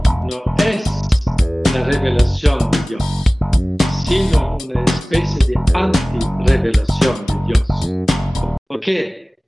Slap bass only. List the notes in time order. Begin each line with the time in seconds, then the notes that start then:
0.05 E1
0.46 E1
0.85 G1
1.26 E1
1.39 E2
1.65 E1
1.92 F#1
2.60 F#1
2.99 F#1
3.41 F#1
3.53 F#2
3.80 F#1
4.07 D#1
4.33 E1
4.75 E1
5.14 G1
5.55 E1
5.68 E2
5.94 E1
6.21 F#1
6.88 F#1
7.28 F#1
7.69 F#1
7.82 F#2
8.08 F#1
8.35 D#1